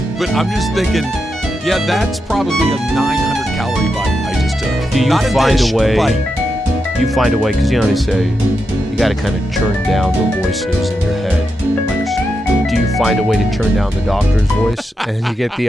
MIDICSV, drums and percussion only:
0, 0, Header, 1, 2, 480
1, 0, Start_track
1, 0, Key_signature, 4, "major"
1, 0, Tempo, 290416
1, 1884, Time_signature, 4, 2, 24, 8
1, 24351, End_track
2, 0, Start_track
2, 0, Title_t, "Drums"
2, 429, Note_on_c, 9, 44, 65
2, 429, Note_on_c, 9, 51, 69
2, 431, Note_on_c, 9, 36, 23
2, 595, Note_off_c, 9, 44, 0
2, 595, Note_off_c, 9, 51, 0
2, 596, Note_off_c, 9, 36, 0
2, 912, Note_on_c, 9, 36, 25
2, 916, Note_on_c, 9, 51, 63
2, 1077, Note_off_c, 9, 36, 0
2, 1081, Note_off_c, 9, 51, 0
2, 1389, Note_on_c, 9, 44, 62
2, 1389, Note_on_c, 9, 51, 89
2, 1393, Note_on_c, 9, 36, 22
2, 1555, Note_off_c, 9, 44, 0
2, 1555, Note_off_c, 9, 51, 0
2, 1558, Note_off_c, 9, 36, 0
2, 1693, Note_on_c, 9, 51, 53
2, 1859, Note_off_c, 9, 51, 0
2, 1868, Note_on_c, 9, 51, 72
2, 1874, Note_on_c, 9, 36, 22
2, 2033, Note_off_c, 9, 51, 0
2, 2039, Note_off_c, 9, 36, 0
2, 2354, Note_on_c, 9, 44, 66
2, 2354, Note_on_c, 9, 51, 72
2, 2357, Note_on_c, 9, 36, 28
2, 2520, Note_off_c, 9, 44, 0
2, 2520, Note_off_c, 9, 51, 0
2, 2522, Note_off_c, 9, 36, 0
2, 2657, Note_on_c, 9, 51, 49
2, 2822, Note_off_c, 9, 51, 0
2, 2837, Note_on_c, 9, 51, 73
2, 2838, Note_on_c, 9, 36, 27
2, 3003, Note_off_c, 9, 36, 0
2, 3003, Note_off_c, 9, 51, 0
2, 3318, Note_on_c, 9, 44, 52
2, 3318, Note_on_c, 9, 51, 73
2, 3320, Note_on_c, 9, 36, 28
2, 3483, Note_off_c, 9, 44, 0
2, 3483, Note_off_c, 9, 51, 0
2, 3485, Note_off_c, 9, 36, 0
2, 3799, Note_on_c, 9, 36, 24
2, 3801, Note_on_c, 9, 51, 69
2, 3965, Note_off_c, 9, 36, 0
2, 3966, Note_off_c, 9, 51, 0
2, 4100, Note_on_c, 9, 38, 44
2, 4266, Note_off_c, 9, 38, 0
2, 4282, Note_on_c, 9, 36, 24
2, 4284, Note_on_c, 9, 44, 60
2, 4284, Note_on_c, 9, 51, 69
2, 4447, Note_off_c, 9, 36, 0
2, 4449, Note_off_c, 9, 44, 0
2, 4449, Note_off_c, 9, 51, 0
2, 4584, Note_on_c, 9, 51, 52
2, 4749, Note_off_c, 9, 51, 0
2, 4762, Note_on_c, 9, 36, 26
2, 4764, Note_on_c, 9, 51, 74
2, 4927, Note_off_c, 9, 36, 0
2, 4930, Note_off_c, 9, 51, 0
2, 5241, Note_on_c, 9, 36, 21
2, 5244, Note_on_c, 9, 44, 59
2, 5244, Note_on_c, 9, 51, 76
2, 5407, Note_off_c, 9, 36, 0
2, 5409, Note_off_c, 9, 44, 0
2, 5409, Note_off_c, 9, 51, 0
2, 5539, Note_on_c, 9, 51, 60
2, 5704, Note_off_c, 9, 51, 0
2, 5721, Note_on_c, 9, 36, 19
2, 5723, Note_on_c, 9, 51, 61
2, 5886, Note_off_c, 9, 36, 0
2, 5888, Note_off_c, 9, 51, 0
2, 6201, Note_on_c, 9, 36, 23
2, 6203, Note_on_c, 9, 44, 55
2, 6203, Note_on_c, 9, 51, 66
2, 6367, Note_off_c, 9, 36, 0
2, 6369, Note_off_c, 9, 44, 0
2, 6369, Note_off_c, 9, 51, 0
2, 6505, Note_on_c, 9, 51, 55
2, 6670, Note_off_c, 9, 51, 0
2, 6682, Note_on_c, 9, 36, 25
2, 6685, Note_on_c, 9, 51, 76
2, 6847, Note_off_c, 9, 36, 0
2, 6851, Note_off_c, 9, 51, 0
2, 7162, Note_on_c, 9, 36, 23
2, 7167, Note_on_c, 9, 44, 66
2, 7167, Note_on_c, 9, 51, 79
2, 7328, Note_off_c, 9, 36, 0
2, 7332, Note_off_c, 9, 44, 0
2, 7332, Note_off_c, 9, 51, 0
2, 7642, Note_on_c, 9, 36, 25
2, 7645, Note_on_c, 9, 51, 77
2, 7808, Note_off_c, 9, 36, 0
2, 7810, Note_off_c, 9, 51, 0
2, 8123, Note_on_c, 9, 36, 28
2, 8123, Note_on_c, 9, 44, 69
2, 8123, Note_on_c, 9, 51, 78
2, 8288, Note_off_c, 9, 36, 0
2, 8288, Note_off_c, 9, 44, 0
2, 8288, Note_off_c, 9, 51, 0
2, 8428, Note_on_c, 9, 51, 54
2, 8593, Note_off_c, 9, 51, 0
2, 8603, Note_on_c, 9, 36, 28
2, 8608, Note_on_c, 9, 51, 79
2, 8768, Note_off_c, 9, 36, 0
2, 8773, Note_off_c, 9, 51, 0
2, 9082, Note_on_c, 9, 36, 25
2, 9083, Note_on_c, 9, 44, 70
2, 9083, Note_on_c, 9, 51, 82
2, 9248, Note_off_c, 9, 36, 0
2, 9248, Note_off_c, 9, 44, 0
2, 9248, Note_off_c, 9, 51, 0
2, 9386, Note_on_c, 9, 51, 55
2, 9551, Note_off_c, 9, 51, 0
2, 9562, Note_on_c, 9, 36, 25
2, 9564, Note_on_c, 9, 51, 66
2, 9728, Note_off_c, 9, 36, 0
2, 9729, Note_off_c, 9, 51, 0
2, 10040, Note_on_c, 9, 44, 54
2, 10040, Note_on_c, 9, 51, 68
2, 10042, Note_on_c, 9, 36, 25
2, 10205, Note_off_c, 9, 44, 0
2, 10205, Note_off_c, 9, 51, 0
2, 10207, Note_off_c, 9, 36, 0
2, 10519, Note_on_c, 9, 51, 76
2, 10521, Note_on_c, 9, 36, 23
2, 10684, Note_off_c, 9, 51, 0
2, 10687, Note_off_c, 9, 36, 0
2, 11003, Note_on_c, 9, 36, 24
2, 11004, Note_on_c, 9, 44, 53
2, 11004, Note_on_c, 9, 51, 71
2, 11168, Note_off_c, 9, 36, 0
2, 11170, Note_off_c, 9, 44, 0
2, 11170, Note_off_c, 9, 51, 0
2, 11307, Note_on_c, 9, 51, 53
2, 11473, Note_off_c, 9, 51, 0
2, 11485, Note_on_c, 9, 36, 26
2, 11491, Note_on_c, 9, 51, 66
2, 11651, Note_off_c, 9, 36, 0
2, 11657, Note_off_c, 9, 51, 0
2, 11966, Note_on_c, 9, 36, 18
2, 11972, Note_on_c, 9, 44, 54
2, 11972, Note_on_c, 9, 51, 70
2, 12131, Note_off_c, 9, 36, 0
2, 12137, Note_off_c, 9, 44, 0
2, 12137, Note_off_c, 9, 51, 0
2, 12269, Note_on_c, 9, 51, 50
2, 12434, Note_off_c, 9, 51, 0
2, 12444, Note_on_c, 9, 36, 22
2, 12444, Note_on_c, 9, 51, 73
2, 12609, Note_off_c, 9, 51, 0
2, 12610, Note_off_c, 9, 36, 0
2, 12921, Note_on_c, 9, 38, 37
2, 12921, Note_on_c, 9, 44, 59
2, 12921, Note_on_c, 9, 51, 77
2, 12922, Note_on_c, 9, 36, 19
2, 13086, Note_off_c, 9, 38, 0
2, 13086, Note_off_c, 9, 44, 0
2, 13086, Note_off_c, 9, 51, 0
2, 13087, Note_off_c, 9, 36, 0
2, 13222, Note_on_c, 9, 36, 70
2, 13224, Note_on_c, 9, 51, 59
2, 13387, Note_off_c, 9, 36, 0
2, 13389, Note_off_c, 9, 51, 0
2, 13401, Note_on_c, 9, 36, 24
2, 13404, Note_on_c, 9, 51, 67
2, 13567, Note_off_c, 9, 36, 0
2, 13569, Note_off_c, 9, 51, 0
2, 13878, Note_on_c, 9, 44, 63
2, 13878, Note_on_c, 9, 51, 75
2, 13879, Note_on_c, 9, 36, 23
2, 14043, Note_off_c, 9, 44, 0
2, 14043, Note_off_c, 9, 51, 0
2, 14045, Note_off_c, 9, 36, 0
2, 14180, Note_on_c, 9, 51, 54
2, 14346, Note_off_c, 9, 51, 0
2, 14357, Note_on_c, 9, 36, 25
2, 14358, Note_on_c, 9, 51, 76
2, 14522, Note_off_c, 9, 36, 0
2, 14523, Note_off_c, 9, 51, 0
2, 14837, Note_on_c, 9, 36, 23
2, 14837, Note_on_c, 9, 44, 72
2, 14837, Note_on_c, 9, 51, 75
2, 15002, Note_off_c, 9, 36, 0
2, 15002, Note_off_c, 9, 44, 0
2, 15002, Note_off_c, 9, 51, 0
2, 15133, Note_on_c, 9, 38, 41
2, 15298, Note_off_c, 9, 38, 0
2, 15314, Note_on_c, 9, 51, 71
2, 15315, Note_on_c, 9, 36, 28
2, 15480, Note_off_c, 9, 36, 0
2, 15480, Note_off_c, 9, 51, 0
2, 15794, Note_on_c, 9, 44, 51
2, 15794, Note_on_c, 9, 51, 70
2, 15795, Note_on_c, 9, 36, 26
2, 15959, Note_off_c, 9, 44, 0
2, 15959, Note_off_c, 9, 51, 0
2, 15961, Note_off_c, 9, 36, 0
2, 16098, Note_on_c, 9, 51, 48
2, 16263, Note_off_c, 9, 51, 0
2, 16273, Note_on_c, 9, 51, 68
2, 16276, Note_on_c, 9, 36, 27
2, 16439, Note_off_c, 9, 51, 0
2, 16442, Note_off_c, 9, 36, 0
2, 16576, Note_on_c, 9, 51, 51
2, 16741, Note_off_c, 9, 51, 0
2, 16755, Note_on_c, 9, 44, 62
2, 16755, Note_on_c, 9, 51, 75
2, 16757, Note_on_c, 9, 36, 28
2, 16920, Note_off_c, 9, 44, 0
2, 16920, Note_off_c, 9, 51, 0
2, 16923, Note_off_c, 9, 36, 0
2, 17057, Note_on_c, 9, 51, 57
2, 17222, Note_off_c, 9, 51, 0
2, 17239, Note_on_c, 9, 36, 25
2, 17240, Note_on_c, 9, 51, 71
2, 17404, Note_off_c, 9, 36, 0
2, 17405, Note_off_c, 9, 51, 0
2, 17721, Note_on_c, 9, 36, 24
2, 17724, Note_on_c, 9, 44, 65
2, 17724, Note_on_c, 9, 51, 76
2, 17886, Note_off_c, 9, 36, 0
2, 17889, Note_off_c, 9, 44, 0
2, 17889, Note_off_c, 9, 51, 0
2, 18020, Note_on_c, 9, 51, 52
2, 18185, Note_off_c, 9, 51, 0
2, 18196, Note_on_c, 9, 51, 75
2, 18199, Note_on_c, 9, 36, 26
2, 18362, Note_off_c, 9, 51, 0
2, 18364, Note_off_c, 9, 36, 0
2, 18677, Note_on_c, 9, 44, 61
2, 18677, Note_on_c, 9, 51, 78
2, 18679, Note_on_c, 9, 36, 22
2, 18842, Note_off_c, 9, 44, 0
2, 18842, Note_off_c, 9, 51, 0
2, 18845, Note_off_c, 9, 36, 0
2, 18979, Note_on_c, 9, 51, 57
2, 19144, Note_off_c, 9, 51, 0
2, 19159, Note_on_c, 9, 51, 68
2, 19160, Note_on_c, 9, 36, 22
2, 19324, Note_off_c, 9, 51, 0
2, 19326, Note_off_c, 9, 36, 0
2, 19637, Note_on_c, 9, 44, 54
2, 19637, Note_on_c, 9, 51, 67
2, 19641, Note_on_c, 9, 36, 24
2, 19803, Note_off_c, 9, 44, 0
2, 19803, Note_off_c, 9, 51, 0
2, 19806, Note_off_c, 9, 36, 0
2, 20120, Note_on_c, 9, 51, 74
2, 20122, Note_on_c, 9, 36, 27
2, 20285, Note_off_c, 9, 51, 0
2, 20287, Note_off_c, 9, 36, 0
2, 20603, Note_on_c, 9, 36, 22
2, 20607, Note_on_c, 9, 44, 64
2, 20607, Note_on_c, 9, 51, 75
2, 20768, Note_off_c, 9, 36, 0
2, 20772, Note_off_c, 9, 44, 0
2, 20772, Note_off_c, 9, 51, 0
2, 21079, Note_on_c, 9, 51, 68
2, 21081, Note_on_c, 9, 36, 24
2, 21244, Note_off_c, 9, 51, 0
2, 21246, Note_off_c, 9, 36, 0
2, 21556, Note_on_c, 9, 44, 67
2, 21556, Note_on_c, 9, 51, 80
2, 21559, Note_on_c, 9, 36, 26
2, 21721, Note_off_c, 9, 44, 0
2, 21721, Note_off_c, 9, 51, 0
2, 21724, Note_off_c, 9, 36, 0
2, 22035, Note_on_c, 9, 51, 80
2, 22038, Note_on_c, 9, 36, 22
2, 22201, Note_off_c, 9, 51, 0
2, 22203, Note_off_c, 9, 36, 0
2, 22519, Note_on_c, 9, 36, 23
2, 22519, Note_on_c, 9, 44, 61
2, 22519, Note_on_c, 9, 51, 73
2, 22684, Note_off_c, 9, 36, 0
2, 22685, Note_off_c, 9, 44, 0
2, 22685, Note_off_c, 9, 51, 0
2, 22998, Note_on_c, 9, 36, 26
2, 22998, Note_on_c, 9, 51, 71
2, 23163, Note_off_c, 9, 36, 0
2, 23164, Note_off_c, 9, 51, 0
2, 23478, Note_on_c, 9, 36, 27
2, 23482, Note_on_c, 9, 44, 59
2, 23482, Note_on_c, 9, 51, 77
2, 23644, Note_off_c, 9, 36, 0
2, 23648, Note_off_c, 9, 44, 0
2, 23648, Note_off_c, 9, 51, 0
2, 23777, Note_on_c, 9, 51, 54
2, 23942, Note_off_c, 9, 51, 0
2, 23957, Note_on_c, 9, 36, 22
2, 23957, Note_on_c, 9, 51, 81
2, 24122, Note_off_c, 9, 51, 0
2, 24123, Note_off_c, 9, 36, 0
2, 24351, End_track
0, 0, End_of_file